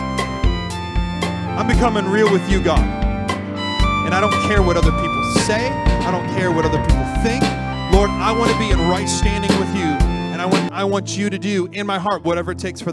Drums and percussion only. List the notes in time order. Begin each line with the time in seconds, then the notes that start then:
0.18 cross-stick, closed hi-hat
0.44 kick
0.70 closed hi-hat
0.96 kick
1.21 cross-stick, closed hi-hat
1.73 kick, closed hi-hat
2.25 cross-stick, closed hi-hat
2.51 kick
2.76 kick, closed hi-hat
3.02 kick
3.28 cross-stick, closed hi-hat
3.79 kick, closed hi-hat
4.31 cross-stick, closed hi-hat
4.57 kick
4.82 kick, closed hi-hat
5.35 snare, closed hi-hat
5.86 kick, snare
6.00 snare
6.11 high tom
6.24 high tom
6.37 mid tom
6.50 mid tom
6.63 floor tom
6.76 floor tom
6.89 kick, closed hi-hat
7.15 kick
7.41 snare, closed hi-hat
7.92 kick, closed hi-hat
8.45 snare, closed hi-hat
8.71 kick
8.96 closed hi-hat
9.23 kick
9.48 snare, closed hi-hat
10.00 kick, closed hi-hat
10.51 snare, closed hi-hat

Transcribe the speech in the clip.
I'm becoming real with you, God. And I don't care what other people say. I don't care what other people think. Lord, I want to be in right standing with you. And I want, I want you to do in my heart whatever it takes for